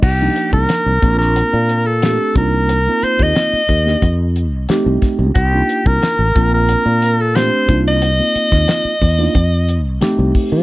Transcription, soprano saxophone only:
X:1
M:4/4
L:1/16
Q:1/4=90
K:Cdor
V:1 name="Soprano saxophone"
G3 B4 B4 A3 B2- | B2 c e6 z6 z | G3 B4 B4 A c3 e- | e8- e3 z4 z |]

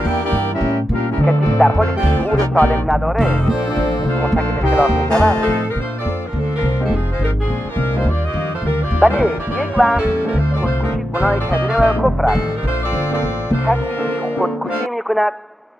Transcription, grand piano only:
X:1
M:4/4
L:1/8
Q:"Swing" 1/4=209
K:Bb
V:1 name="Grand piano"
z8 | z8 | z8 | z8 |
z8 | z6 z [_A,CEFG] | z6 z [G,B,DEF] | z6 z [G,B,D=EG] |
z6 z [A,CDFA] | z3 [A,CDFA] z4 | z3 [A,CDEG] z4 | z3 [B,CDFA] z4 |
z [B,CDFA] z2 [B,CDFA] z3 |]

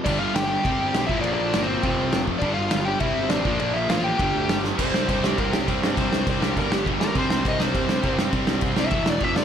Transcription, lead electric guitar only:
X:1
M:4/4
L:1/8
Q:1/4=203
K:C
V:1 name="Lead electric guitar"
[Dd] [Ff] [Gg] [Gg]4 [Ee] | [Dd] [Dd]2 [Cc]4 z | [Dd] [Ff]2 [Gg] [Ee]2 [Dd]2 | [Dd] [Ee] [Ff] [Gg]4 z |
c2 c G _B G z2 | c2 c G _B G z B | c2 _e c4 z | z3 e2 d e d |]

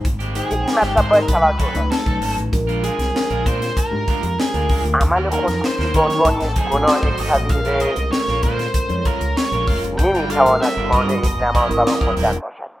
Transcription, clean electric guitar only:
X:1
M:4/4
L:1/16
Q:1/4=97
K:Bbdor
V:1 name="Clean electric guitar"
z [E,A,CG] [E,A,CG] z2 [E,A,CG] [E,A,CG] z3 [^F,^C^D=A] z2 [F,CDA] [F,CDA] z | z [A,=DFB] [A,DFB] z2 [A,DFB] [A,DFB] z3 [A,DFB] z2 [A,DFB] [A,DFB] z | z [B,D_GB] [B,DGB] z2 [B,DGB] [B,DGB] z3 [_G,CE=A] z2 [G,CEA] [G,CEA] z | z [A,DFB] [A,DFB] z2 [A,DFB] [A,DFB] z3 [A,DFB] z2 [A,DFB] [A,DFB] z |
z [G,=DFB] [G,DFB] z2 [G,DFB] [G,DFB] z3 [_G,C_FB] z2 [G,CFB] [G,CFB] z |]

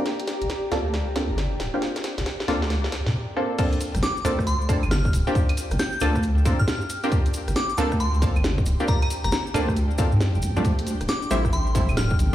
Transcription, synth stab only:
X:1
M:4/4
L:1/16
Q:"Swing 16ths" 1/4=136
K:Gm
V:1 name="Synth stab"
[B,CDFG]6 [B,CDFA] z3 [B,CDFA] z4 [B,CDFG]- | [B,CDFG]6 [B,CDFA] z6 z [B,CDFA]2 | [B,CDFA]6 [B,CDFA] z3 [B,CDFA] z4 [B,CDFG]- | [B,CDFG]6 [B,CDFA] z3 [B,CDFA] z4 [B,CDFG]- |
[B,CDFG]6 [B,CDFA] z3 [B,CDFA] z4 [B,CDFG]- | [B,CDFG]6 [B,CDFA] z3 [B,CDFA] z4 [F,G,A,CD]- | [F,G,A,CD]6 [F,G,A,C=E] z3 [F,G,A,CE] z4 z |]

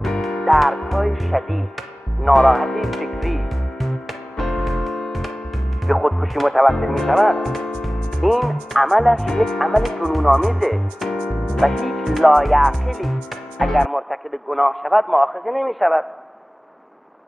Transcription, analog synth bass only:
X:1
M:4/4
L:1/16
Q:"Swing 16ths" 1/4=104
K:Cmix
V:1 name="Analog synth bass" clef=bass
G,,, z2 F,,, z D,, D,,2 F,, z G,, z3 A,,, ^C,, | C,, z2 B,,, z G,,, G,,,2 C,, z C, z3 F,,, ^F,,, | F,,, z2 F,,, z C,, C,,2 F,, z F,, z3 F,,, _E,, | D,, z2 C,, z A,,, A,,,2 D,, z D, z3 D,, ^G,,, |
G,,, z2 F,,, z D,, D,,2 F,, z G,, z3 A,,, ^C,, | C,, z2 B,,, z G,,, G,,,2 C,, z C, z3 F,,, ^F,,, |]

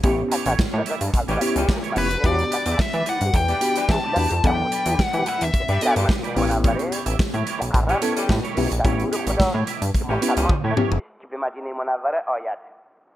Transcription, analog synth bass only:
X:1
M:4/4
L:1/16
Q:1/4=109
K:Amix
V:1 name="Analog synth bass" clef=bass
A,,,2 z A,,, A,, A,, z G,, z A,,, z C,, z2 =F,,,2 | E,,2 z E,, E, E, z G,, E,,2 z2 E, z E,, =F,, | E,,2 z E,, E, E, z E,, z G,, z G,, z2 A,,,2- | A,,,2 z A,,, A,, A,, z B,,, A,,,2 z2 A,, z B,,, ^A,,, |
A,,,2 z A,,, A,, A,, z G,, z A,,, z C,, z A,, z =F,,, |]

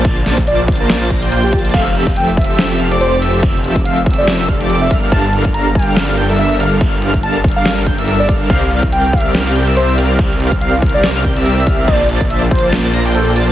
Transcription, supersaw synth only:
X:1
M:4/4
L:1/16
Q:"Swing 16ths" 1/4=142
K:F
V:1 name="Supersaw synth"
z6 z [B,Fcda]2 [B,Fcda] [B,cdb] [B,Fcdg] [B,Fcdg]2 [B,Fcda]2 | [F,CGAe]6- [F,CGAe] [F,CGAe]2 [F,CGAe] [F,CGAf] [F,CGAd] [F,CGAd]2 [F,CGAe]2 | [F,CAe]6- [F,CAe] [F,CGAe]2 [F,CGAe] [GA] [F,CGAd] [F,CGAd]2 [G,DABf]2 | [G,DABf]6- [G,DABf] [G,DABf]2 [G,DABf] [G,DABg] [G,DABe] [G,DABe]2 [G,DABf]2 |
z6 z [G,DABf]2 [G,DABf] [G,DABg] [G,DABe] [G,DABe]2 [G,DABf]2 | [CGBdf]6- [CGBdf] [CGBdf]2 [CGBdf] [CGBdg] [CGBde] [CGBde]2 [CGBdf]2 | [CGBdf]6- [CGBdf] [CGBdf]2 [CGBdf] [CGBdg] [CGBde] [CGBde]2 G2 | [B,Fcda]6- [B,Fcda] [B,Fcda]2 [B,Fcda] [B,Fcdb] [B,Fcdg] [B,Fcdg]2 [B,Fcda]2 |]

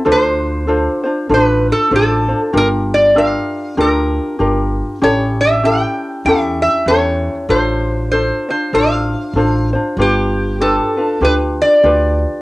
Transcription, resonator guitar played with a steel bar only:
X:1
M:4/4
L:1/16
Q:"Swing" 1/4=97
K:Ddor
V:1 name="Resonator guitar played with a steel bar"
c8 B2 A2 A3 z | _B2 d2 f4 B6 z2 | ^c2 e2 g4 e2 e2 c3 z | c4 c2 c2 f6 z2 |
G4 A4 B2 d4 z2 |]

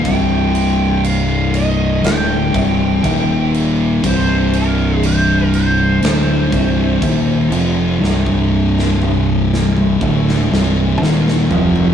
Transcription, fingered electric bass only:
X:1
M:4/4
L:1/8
Q:1/4=60
K:Cm
V:1 name="Fingered electric bass" clef=bass
C,,,4 D,,, C,,, E,,,2 | C,,,4 D,,, C,,, E,,, F,,, | C,,,4 D,,, C,,, E,,, F,,, |]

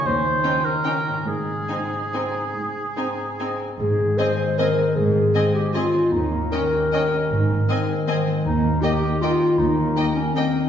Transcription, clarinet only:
X:1
M:3/4
L:1/8
Q:1/4=153
K:Ab
V:1 name="Clarinet"
z6 | z6 | z6 | A2 c2 B2 |
A3 G F2 | E2 B4- | B4- B z | E2 G2 F2 |
E3 D C2 |]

